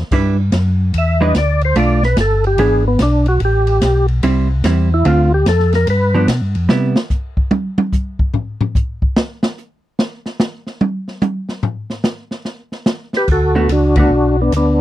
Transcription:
0.11 0.51 G2 medium
0.11 0.36 G3 medium
0.11 0.36 D4 medium
0.11 0.36 E4 medium
0.11 0.36 B4 medium
0.11 kick medium
0.11 crash medium
0.52 0.92 F#2 loud
0.52 kick soft
0.52 snare medium
0.52 hi-hat pedal medium
0.52 ride medium
0.93 1.33 E2 medium
0.93 kick soft
0.93 ride medium
0.98 1.22 E5 medium
1.21 1.33 G3 medium
1.21 1.34 D4 medium
1.21 1.34 E4 medium
1.21 1.34 B4 medium
1.21 1.35 D#5 loud
1.34 1.74 D2 medium
1.34 1.62 D5 medium
1.34 kick soft
1.34 snare medium
1.34 hi-hat pedal medium
1.34 ride medium
1.61 1.77 C5 medium
1.61 ride medium
1.75 2.15 B1 medium
1.75 2.00 A3 medium
1.75 2.00 D4 medium
1.75 2.00 F4 medium
1.75 2.04 D5 medium
1.75 kick soft
1.75 ride medium
2.03 2.18 B4 medium
2.03 snare soft
2.17 2.57 G1 loud
2.17 2.45 A4 medium
2.17 kick soft
2.17 snare medium
2.17 hi-hat pedal medium
2.17 ride medium
2.44 2.59 G4 medium
2.44 ride soft
2.58 2.98 G#1 medium
2.58 2.83 E3 medium
2.58 2.83 B3 medium
2.58 2.83 D4 medium
2.58 2.83 G#4 medium
2.58 2.85 G#4 medium
2.58 kick soft
2.58 ride medium
2.88 3.00 B3 medium
2.99 3.39 B1 loud
2.99 3.27 D4 medium
2.99 kick soft
2.99 snare medium
2.99 hi-hat pedal medium
2.99 ride medium
3.26 3.41 F#4 medium
3.26 ride medium
3.40 3.80 A1 loud
3.40 kick soft
3.40 ride medium
3.45 4.06 G4 medium
3.67 ride medium
3.81 4.21 B1 loud
3.81 kick soft
3.81 snare medium
3.81 hi-hat pedal medium
3.81 ride medium
4.08 ride soft
4.22 4.62 C2 medium
4.22 4.47 G3 medium
4.22 4.47 C4 medium
4.22 4.48 E4 medium
4.22 kick soft
4.22 ride medium
4.64 5.04 E2 loud
4.64 4.88 G3 medium
4.64 4.89 C4 medium
4.64 4.89 E4 medium
4.64 kick soft
4.64 snare medium
4.64 hi-hat pedal medium
4.64 ride medium
4.94 5.06 E4 loud
5.05 5.45 D2 loud
5.05 5.29 D3 medium
5.05 5.29 A3 medium
5.05 5.29 C4 medium
5.05 5.30 F4 medium
5.05 5.32 F4 medium
5.05 kick soft
5.05 ride medium
5.34 5.47 G4 medium
5.46 5.86 F2 loud
5.46 5.73 A4 medium
5.46 kick soft
5.46 snare medium
5.46 hi-hat pedal medium
5.46 ride medium
5.60 snare soft
5.73 5.88 A#4 medium
5.73 snare soft
5.73 ride medium
5.87 6.27 G2 medium
5.87 6.27 B4 medium
5.87 kick soft
5.87 ride medium
6.14 6.27 F3 medium
6.14 6.28 B3 medium
6.14 6.28 D4 medium
6.28 6.41 B2 loud
6.28 kick soft
6.28 snare medium
6.28 hi-hat pedal medium
6.28 ride medium
6.42 6.56 G2 medium
6.55 6.68 F2 medium
6.55 ride medium
6.69 6.96 C3 medium
6.69 6.93 G3 medium
6.69 6.94 B3 medium
6.69 6.94 E4 medium
6.69 snare medium
6.96 snare loud
7.10 kick medium
7.10 hi-hat pedal medium
7.37 kick medium
7.51 high tom loud
7.78 high tom loud
7.93 kick medium
7.93 hi-hat pedal medium
8.19 kick medium
8.34 floor tom loud
8.61 floor tom loud
8.75 kick medium
8.75 hi-hat pedal medium
9.02 kick medium
9.17 snare loud
9.43 snare loud
9.57 hi-hat pedal medium
9.99 snare loud
10.26 snare medium
10.40 snare loud
10.40 hi-hat pedal medium
10.67 snare soft
10.81 high tom loud
11.08 snare soft
11.22 hi-hat pedal medium
11.22 high tom loud
11.49 snare medium
11.63 floor tom loud
11.90 snare soft
12.04 snare loud
12.04 hi-hat pedal medium
12.31 snare soft
12.45 snare soft
12.72 snare soft
12.86 snare loud
12.86 hi-hat pedal medium
13.13 13.29 G4 loud
13.13 13.29 B4 loud
13.13 snare medium
13.28 13.68 D2 medium
13.28 kick medium
13.28 crash medium
13.32 13.69 F#4 medium
13.32 13.73 A4 medium
13.55 13.68 D3 medium
13.55 13.68 A3 medium
13.55 13.69 B3 medium
13.55 13.69 F#4 medium
13.69 14.09 C#2 medium
13.69 13.96 D4 medium
13.69 13.98 F#4 medium
13.69 kick soft
13.69 hi-hat pedal soft
13.69 ride medium
13.96 14.10 D3 soft
13.96 14.10 A3 medium
13.96 14.10 B3 medium
13.96 14.37 D4 medium
13.96 14.10 F#4 medium
13.96 14.41 F#4 medium
13.96 kick medium
13.96 ride medium
14.10 14.51 B1 medium
14.42 14.53 B3 medium
14.42 14.53 D4 medium
14.52 14.80 D2 medium
14.52 kick soft
14.52 hi-hat pedal medium
14.52 ride medium
14.57 14.80 B3 medium
14.57 14.80 D4 medium

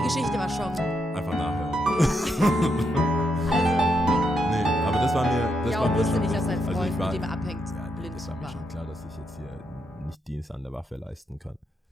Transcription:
0.00 0.23 B2 medium
0.00 0.21 E3 soft
0.00 0.21 D4 soft
0.00 0.21 G#4 soft
0.00 0.26 A5 medium
0.00 0.24 B5 medium
0.23 0.77 C#2 medium
0.23 0.51 G#5 medium
0.50 0.78 F#5 medium
0.78 1.29 E3 medium
0.78 1.29 C#4 medium
0.78 1.30 A4 medium
0.78 1.33 E5 medium
1.32 1.85 D2 medium
1.32 1.73 F#5 medium
1.73 1.87 B5 loud
1.86 2.38 F#3 medium
1.86 2.39 A3 medium
1.86 2.39 A4 medium
1.86 2.42 D6 loud
2.41 2.95 D#2 medium
2.41 2.93 F#3 medium
2.41 2.93 A3 medium
2.41 2.94 A4 medium
2.41 2.97 C6 loud
2.97 3.51 E2 medium
2.97 3.49 E3 medium
2.97 3.49 D4 medium
2.97 3.49 G#4 medium
2.97 3.52 B5 loud
3.52 4.07 F2 medium
3.52 4.05 A3 medium
3.52 4.05 C4 medium
3.52 4.05 A4 medium
3.52 3.66 A5 loud
3.65 3.80 G5 loud
3.79 4.08 A5 loud
4.07 4.63 D2 medium
4.07 4.62 F3 medium
4.07 4.62 B3 medium
4.07 4.62 A4 medium
4.07 4.22 B5 loud
4.22 4.37 F#5 medium
4.37 4.65 G#5 loud
4.65 5.23 E2 medium
4.65 5.20 E3 medium
4.65 5.21 C#4 medium
4.65 5.21 A4 medium
4.65 4.94 A5 loud
4.93 5.23 F#5 loud
5.24 5.83 E2 medium
5.24 5.82 E3 medium
5.24 5.82 D4 medium
5.24 5.82 B4 medium
5.24 5.86 G#5 medium
5.84 8.97 A1 medium
5.84 8.97 E2 medium
5.84 8.97 E3 medium
5.84 8.98 A3 medium
5.84 8.98 C#4 medium
5.84 8.98 E4 medium
5.84 8.97 A5 medium

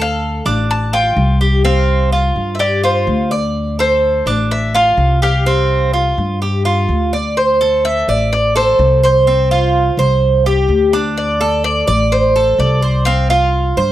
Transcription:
0.00 0.39 D2 medium
0.00 0.45 A4 medium
0.00 0.70 F5 loud
0.46 1.13 A1 medium
0.46 0.92 D4 medium
0.71 0.92 A5 medium
0.93 1.40 F4 medium
0.93 1.65 G5 medium
1.17 2.30 C2 loud
1.41 1.64 G4 medium
1.65 2.11 C4 medium
1.65 2.54 F5 medium
2.12 2.59 F4 medium
2.36 3.04 G2 medium
2.55 2.61 E5 medium
2.59 2.83 G4 medium
2.59 2.82 D5 medium
2.83 3.30 F4 medium
2.83 3.29 C5 medium
3.07 4.20 D2 loud
3.31 3.78 D5 medium
3.79 4.26 A4 medium
3.79 4.24 C5 loud
4.26 4.94 A1 medium
4.26 4.73 D4 medium
4.51 4.75 E5 loud
4.75 5.21 F4 medium
4.75 5.19 F5 loud
4.97 6.11 C2 loud
5.22 5.45 G4 medium
5.22 6.86 F5 loud
5.46 5.93 C4 medium
5.93 6.40 F4 medium
6.18 6.85 G2 medium
6.42 6.65 G4 medium
6.65 7.11 F4 medium
6.89 8.02 D2 medium
7.13 7.36 D5 medium
7.37 7.84 C5 medium
7.61 8.07 A4 medium
7.85 8.29 E5 loud
8.08 8.75 A1 medium
8.08 8.55 D5 medium
8.33 8.56 D5 loud
8.56 9.02 A4 medium
8.56 9.00 C5 medium
8.79 9.92 C2 loud
9.04 9.27 C5 medium
9.04 9.95 C5 medium
9.27 9.50 C4 medium
9.51 9.97 F4 medium
9.97 10.65 C2 loud
9.97 10.45 C5 medium
10.46 10.92 G4 medium
10.69 11.81 D2 loud
10.93 11.39 D4 medium
11.17 11.63 D5 medium
11.41 11.87 A4 medium
11.64 12.12 D5 loud
11.87 12.55 A1 medium
11.87 12.34 D5 medium
12.12 12.59 C5 medium
12.36 12.82 A4 medium
12.58 13.71 C2 loud
12.58 13.05 D5 loud
12.82 13.06 C5 medium
13.05 13.30 C4 medium
13.05 13.28 F5 loud
13.30 13.76 F4 medium
13.30 13.91 F5 medium
13.77 13.91 G2 loud
13.77 13.91 C5 medium

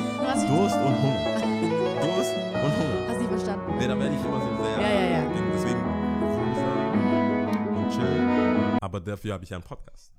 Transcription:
0.00 0.34 A2 soft
0.00 0.29 B3 soft
0.00 0.25 D5 soft
0.18 0.34 D4 soft
0.18 0.34 D5 soft
0.24 0.35 E5 soft
0.35 0.88 G#2 soft
0.35 0.91 F5 soft
0.53 0.82 B3 soft
0.72 0.88 D4 soft
0.72 0.88 D5 soft
0.89 1.42 A2 soft
0.89 1.44 E5 medium
1.07 1.36 A3 soft
1.26 1.42 E4 soft
1.26 1.42 C#5 soft
1.43 2.51 A2 soft
1.43 1.72 A4 medium
1.62 1.91 E3 soft
1.70 1.87 B4 medium
1.80 2.09 F#4 soft
1.86 1.97 C#5 soft
1.97 2.27 C#5 soft
1.97 2.53 E5 medium
2.17 2.47 F#4 soft
2.36 2.54 F#3 soft
2.55 3.64 B1 soft
2.55 3.10 D#5 soft
2.74 3.04 F#2 soft
2.93 3.23 F#4 soft
3.11 3.69 F#3 soft
3.11 3.42 B4 soft
3.30 3.60 F#4 soft
3.49 3.67 F#3 soft
3.67 4.20 E2 soft
3.67 4.22 G#3 soft
3.67 3.93 G#4 soft
3.86 4.15 G#3 soft
3.95 4.03 B4 soft
4.04 4.20 E4 soft
4.04 4.21 B4 soft
4.21 4.75 C#2 soft
4.21 4.79 A3 soft
4.21 4.78 A4 soft
4.41 4.69 C#4 soft
4.59 4.75 E4 soft
4.59 4.75 A4 soft
4.76 5.81 D#2 soft
4.76 5.30 B3 soft
4.76 5.32 G#4 soft
4.94 5.24 F#4 soft
5.12 5.41 D#3 soft
5.30 5.49 E3 soft
5.30 5.87 F#3 soft
5.30 5.84 F#4 soft
5.48 5.77 D#3 soft
5.66 5.84 B3 soft
5.84 6.37 E2 soft
5.84 6.39 G#3 soft
5.84 6.39 E4 soft
6.03 6.32 B3 soft
6.21 6.37 E4 soft
6.21 6.38 G#4 soft
6.38 6.92 A2 soft
6.38 6.95 A3 soft
6.38 6.93 F#4 soft
6.57 6.86 C#4 soft
6.75 6.91 E4 soft
6.93 7.98 G#2 soft
6.93 7.47 B3 medium
6.93 7.46 E4 soft
7.12 7.40 E4 soft
7.29 7.58 G#3 soft
7.46 7.55 G#3 medium
7.46 7.65 A3 soft
7.46 7.55 D#4 soft
7.65 7.94 G#3 soft
7.74 8.03 E4 soft
7.82 8.01 B3 soft
8.01 8.54 F#2 soft
8.01 8.79 B3 medium
8.01 8.28 F#4 medium
8.19 8.48 B3 soft
8.28 8.55 D#4 medium
8.37 8.53 D#4 soft
8.37 8.54 A4 soft
8.55 8.79 G#2 soft
8.55 8.79 E4 soft
8.73 8.79 B3 soft

